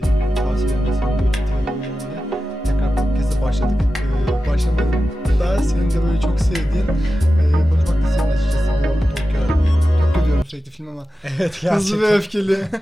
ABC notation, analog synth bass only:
X:1
M:4/4
L:1/16
Q:"Swing 16ths" 1/4=92
K:G#m
V:1 name="Analog synth bass" clef=bass
G,,,8- G,,,2 z6 | G,,,8- G,,,2 z A,,,4 z | G,,,8- G,,,2 F,,,2 D,,4 | G,,,8- G,,,2 D,,4 B,,,2 |]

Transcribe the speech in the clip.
tavsiyelerine, senin böyle itilemenlerinle tekrar podcast'e başladık. E, başlamanın da senin de böyle çok sevdiğin, e, konuşmak da istediğin açıkçası bu Tokyo Tokyo diyorum sürekli film ama Evet Hızlı ve Öfkeli